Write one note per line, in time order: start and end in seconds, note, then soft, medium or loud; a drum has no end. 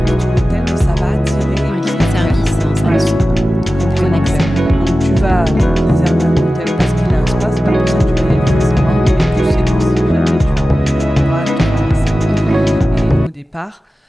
0.00 0.47 B1 medium
0.00 0.76 E3 medium
0.00 0.76 F#4 medium
0.00 0.76 G#4 medium
0.00 3.16 D#5 medium
0.04 0.12 G#3 medium
0.04 0.13 D#4 medium
0.04 0.13 E4 medium
0.04 0.14 F#4 medium
0.04 closed hi-hat medium
0.04 cabasa medium
0.08 0.14 B4 medium
0.21 cabasa medium
0.37 kick loud
0.37 closed hi-hat soft
0.37 cabasa soft
0.50 0.76 E2 medium
0.67 closed hi-hat medium
0.67 cabasa medium
0.80 1.67 C#2 medium
0.80 3.18 C#3 medium
0.80 3.17 B3 medium
0.80 3.18 E4 medium
0.80 kick loud
0.80 cabasa medium
0.97 closed hi-hat soft
0.97 cabasa soft
1.27 closed hi-hat medium
1.27 cabasa medium
1.41 cabasa medium
1.57 closed hi-hat soft
1.57 cabasa soft
1.85 1.92 G#3 medium
1.85 1.93 C#4 medium
1.85 1.93 D#4 medium
1.85 1.94 E4 medium
1.85 closed hi-hat medium
1.85 cabasa medium
1.89 1.95 B4 medium
2.00 2.26 G#1 medium
2.00 snare medium
2.00 cabasa soft
2.17 cabasa soft
2.30 3.17 G#1 medium
2.30 kick loud
2.46 closed hi-hat medium
2.46 cabasa medium
2.60 cabasa medium
2.77 closed hi-hat soft
2.77 cabasa soft
2.86 4.21 A3 loud
2.86 4.22 C#4 medium
2.90 4.23 E4 medium
2.90 4.24 F#4 loud
2.94 4.25 C#5 loud
3.07 closed hi-hat medium
3.07 cabasa medium
3.20 3.63 A1 loud
3.20 5.58 F#3 medium
3.20 5.58 A3 medium
3.20 5.58 C#4 medium
3.20 kick loud
3.20 cabasa medium
3.37 closed hi-hat soft
3.37 cabasa soft
3.66 4.66 F#1 medium
3.66 closed hi-hat medium
3.66 cabasa medium
3.80 cabasa medium
3.97 closed hi-hat soft
3.97 cabasa soft
4.25 4.32 A3 medium
4.25 4.33 C#4 medium
4.25 4.33 E4 medium
4.25 4.34 F#4 medium
4.25 4.34 C#5 medium
4.25 kick medium
4.25 closed hi-hat medium
4.25 cabasa medium
4.40 snare medium
4.40 cabasa medium
4.54 4.64 A3 medium
4.54 4.66 C#4 medium
4.54 4.67 E4 medium
4.54 4.68 F#4 medium
4.54 closed hi-hat soft
4.54 cabasa soft
4.59 4.68 B4 medium
4.66 5.56 A3 medium
4.66 5.57 C#4 medium
4.66 5.58 E4 medium
4.70 5.27 E1 medium
4.70 5.59 F#4 medium
4.70 5.60 A4 medium
4.70 kick loud
4.87 closed hi-hat medium
4.87 cabasa medium
5.01 cabasa medium
5.16 kick medium
5.16 closed hi-hat soft
5.16 cabasa soft
5.30 5.44 A1 loud
5.30 kick medium
5.46 5.58 C#2 medium
5.46 closed hi-hat medium
5.46 cabasa medium
5.55 6.48 G#3 loud
5.55 6.49 D#4 medium
5.55 6.50 E4 medium
5.60 6.47 E2 medium
5.60 10.36 E3 medium
5.60 10.36 F#4 medium
5.60 6.51 F#4 medium
5.60 10.36 G#4 medium
5.60 6.52 B4 loud
5.60 12.76 D#5 medium
5.60 kick loud
5.60 cabasa medium
5.76 closed hi-hat soft
5.76 cabasa soft
5.90 low conga medium
6.06 closed hi-hat medium
6.06 cabasa medium
6.20 cabasa medium
6.37 closed hi-hat soft
6.37 low conga medium
6.37 cabasa soft
6.65 6.72 G#3 medium
6.65 6.73 D#4 medium
6.65 6.73 E4 medium
6.65 6.74 F#4 medium
6.65 6.74 B4 medium
6.65 closed hi-hat medium
6.65 cabasa medium
6.79 7.05 B1 medium
6.79 snare medium
6.79 cabasa medium
6.97 cabasa soft
7.10 8.43 B1 loud
7.10 kick loud
7.27 closed hi-hat medium
7.27 cabasa medium
7.40 cabasa medium
7.57 closed hi-hat soft
7.57 cabasa soft
7.66 9.01 G#3 loud
7.66 9.02 D#4 medium
7.70 9.03 E4 medium
7.70 9.04 F#4 loud
7.74 9.05 C#5 loud
7.87 closed hi-hat medium
7.87 cabasa medium
8.00 kick loud
8.00 cabasa medium
8.17 closed hi-hat soft
8.17 cabasa soft
8.30 low conga medium
8.47 9.47 B1 medium
8.47 closed hi-hat medium
8.47 low conga medium
8.47 cabasa medium
8.60 cabasa medium
8.77 closed hi-hat soft
8.77 low conga medium
8.77 cabasa soft
9.05 9.13 G#3 medium
9.05 9.13 D#4 medium
9.05 9.14 E4 medium
9.05 9.14 F#4 medium
9.05 kick loud
9.05 closed hi-hat medium
9.05 cabasa medium
9.09 9.15 C#5 medium
9.20 snare medium
9.20 cabasa medium
9.36 9.45 G#3 medium
9.36 9.47 D#4 medium
9.36 9.48 E4 medium
9.36 9.49 F#4 medium
9.36 9.49 B4 loud
9.36 cabasa soft
9.47 10.07 B1 medium
9.47 10.37 G#3 medium
9.47 10.38 D#4 medium
9.47 10.39 E4 medium
9.47 kick loud
9.53 10.40 F#4 medium
9.53 10.41 G#4 medium
9.67 closed hi-hat medium
9.67 cabasa medium
9.80 cabasa medium
9.97 closed hi-hat soft
9.97 cabasa soft
10.10 10.36 E2 loud
10.27 closed hi-hat medium
10.27 cabasa medium
10.39 11.27 C#2 loud
10.39 12.77 C#3 medium
10.39 12.78 B3 medium
10.39 12.77 E4 medium
10.39 kick loud
10.39 cabasa medium
10.57 closed hi-hat soft
10.57 cabasa soft
10.70 low conga medium
10.86 closed hi-hat medium
10.86 cabasa medium
11.00 cabasa medium
11.17 closed hi-hat soft
11.17 low conga medium
11.17 cabasa soft
11.46 11.53 G#3 medium
11.46 11.53 C#4 medium
11.46 11.54 D#4 medium
11.46 11.54 E4 medium
11.46 closed hi-hat medium
11.46 cabasa medium
11.50 11.55 B4 medium
11.60 11.86 G#1 medium
11.60 snare medium
11.60 cabasa medium
11.77 cabasa soft
11.90 12.77 G#1 loud
11.90 kick loud
12.06 closed hi-hat medium
12.06 cabasa medium
12.21 cabasa medium
12.37 closed hi-hat soft
12.37 cabasa soft
12.47 13.27 A3 loud
12.47 13.27 C#4 medium
12.47 13.27 E4 loud
12.53 13.27 F#4 medium
12.53 13.27 C#5 loud
12.67 closed hi-hat medium
12.67 cabasa medium
12.79 13.23 A1 loud
12.79 13.27 A3 medium
12.79 13.27 C#4 medium
12.79 13.27 F#4 medium
12.79 kick loud
12.79 cabasa medium
12.97 closed hi-hat soft
12.97 cabasa soft
13.10 low conga medium